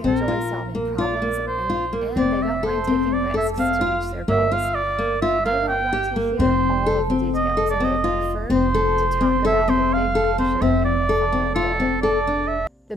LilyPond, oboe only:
\new Staff \with { instrumentName = "Oboe" } { \time 9/8 \key f \major \tempo 4. = 85 bes'4. r8 d''4 c''4 r8 | d''8 e''8 c''4 d''8 e''8 f''4 r8 | e''8 f''8 d''4 e''8 f''8 g''4 r8 | c''4. r8 ees''8. d''16 ees''4 r8 |
c''2 e''8 c''8 f''4 c''8 | e''8 d''4. a'4 d''4 e''8 | }